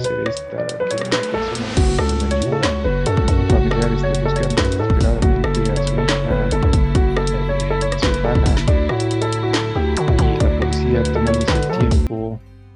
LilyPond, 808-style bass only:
\new Staff \with { instrumentName = "808-style bass" } { \clef bass \time 4/4 \key fis \minor \tempo 4 = 139 r1 | fis,,8 cis,4 cis8 cis,8 fis,,8 fis,16 cis,16 fis,8 | fis,,2~ fis,,8 fis,8 a,16 e,,16 fis,,8 | fis,,8 fis,,2 fis,,8 fis,,16 fis,16 fis,,8 |
fis,,2~ fis,,8 fis,,8. fis,,16 fis,,8 | d,8 a,2 d,8 d16 a,16 d8 | d,2~ d,8 d8 fis16 cis,16 d,8 | }